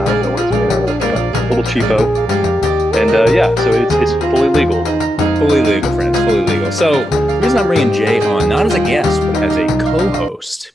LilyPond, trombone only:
\new Staff \with { instrumentName = "Trombone" } { \time 4/4 \key ees \major \tempo 4 = 93 aes'16 c'16 f'16 aes'16 g'16 d'16 bes16 f16 g16 bes16 r8 aes'8 g'8~ | g'8 bes'4 g'8 aes'8 f'4 ees'8 | ees'8 ees'8 f'4. r8 aes'8 g'8~ | g'8 aes'4 f'8 g'8 ees'4 d'8 | }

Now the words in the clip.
I don't know what it's made out of, but a little cheapo. And uh, yeah, so it's it's fully legal. Fully legal, friends. Fully legal. So the reason I'm bringing Jay on, not as a guest, but as a co-host,